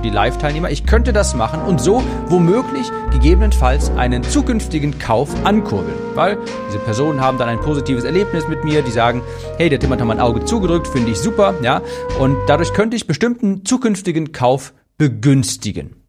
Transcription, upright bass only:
0.00 0.80 G#1 medium
0.85 1.93 C2 medium
1.97 3.05 A#1 medium
3.08 4.16 B1 medium
4.20 5.28 B1 medium
5.33 7.15 A#1 medium
7.20 muted upright bass stroke soft
7.57 9.78 F1 medium
9.82 12.05 D2 medium
12.09 12.79 G1 medium

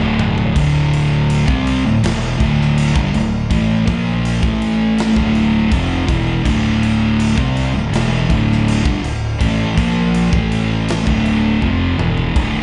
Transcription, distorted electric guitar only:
0.00 0.53 D2 medium
0.00 0.54 A2 loud
0.00 0.54 D3 loud
0.54 1.46 D2 loud
0.54 1.46 A2 medium
0.54 1.46 D3 loud
1.47 1.83 C3 medium
1.47 1.83 G3 loud
1.47 1.83 C4 medium
1.84 2.02 D2 medium
1.84 2.03 A2 medium
2.03 2.38 E2 medium
2.03 2.38 B2 loud
2.03 2.38 E3 loud
2.40 2.93 D2 medium
2.40 2.94 A2 medium
2.40 2.94 D3 medium
2.95 3.12 G2 medium
2.95 3.12 D3 medium
3.13 3.42 D2 medium
3.13 3.43 A2 medium
3.50 3.85 A2 medium
3.50 3.86 E3 loud
3.50 3.86 A3 loud
3.86 4.42 A#2 medium
3.86 4.42 F3 medium
3.86 4.42 A#3 loud
4.42 5.14 A2 medium
4.42 5.14 E3 medium
4.42 5.15 A3 loud
5.15 5.70 D2 medium
5.15 5.70 A2 loud
5.15 5.70 D3 loud
5.70 6.06 F2 medium
5.70 6.06 C3 loud
5.70 6.07 F3 loud
6.06 6.43 E2 medium
6.06 6.43 B2 medium
6.06 6.43 E3 medium
6.43 7.35 D2 loud
6.43 7.35 A2 loud
6.43 7.36 D3 loud
7.37 7.73 C3 medium
7.37 7.73 G3 medium
7.37 7.73 C4 medium
7.74 7.91 D2 medium
7.74 7.92 A2 medium
7.92 8.28 E2 loud
7.92 8.28 B2 loud
7.92 8.28 E3 medium
8.29 8.83 D2 medium
8.29 8.83 A2 loud
8.29 8.82 D3 loud
8.83 9.01 G2 loud
8.83 9.01 D3 loud
9.03 9.32 D2 medium
9.03 9.33 A2 medium
9.39 9.75 A2 loud
9.39 9.75 E3 loud
9.39 9.76 A3 loud
9.76 10.31 A#2 medium
9.76 10.31 F3 loud
9.76 10.31 A#3 medium
10.32 11.05 A2 medium
10.32 11.05 E3 loud
10.32 11.05 A3 medium
11.06 11.60 D2 medium
11.06 11.61 A2 loud
11.06 11.61 D3 loud
11.61 11.97 F2 medium
11.61 11.97 C3 medium
11.61 11.98 F3 loud
11.98 12.34 E2 medium
11.98 12.34 B2 medium
11.98 12.34 E3 loud
12.35 12.62 D2 medium
12.35 12.62 A2 loud
12.35 12.62 D3 loud

